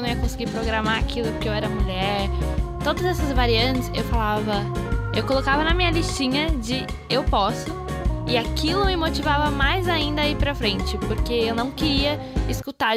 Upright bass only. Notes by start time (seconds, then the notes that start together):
0.07 C2
0.24 D#2
0.63 D2
1.02 D#2
1.40 C2
1.79 A#1
2.19 C2
2.58 C#2
2.97 C2
3.19 A#1
3.36 G#1
3.76 A1
4.14 A#1
4.54 C2
4.76 A#1
4.92 G#1
5.32 G1
5.70 G#1
6.11 D#2
6.49 D#2
6.89 D2
7.27 D#2
7.67 C#2
8.05 A#1
8.45 C2
8.84 C#2
9.23 C2
9.46 A#1
9.62 G#1
10.01 A1
10.41 A#1
10.80 C#2
11.04 A#1
11.19 F2
11.58 C#2
11.81 A#1
11.97 G#1
12.37 G#1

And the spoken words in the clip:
não ia conseguir programar aquilo porque eu era mulher. Todas essas variantes eu falava, eu colocava na minha listinha de eu posso, e aquilo me motivava mais ainda a ir pra frente, porque eu não queria escutar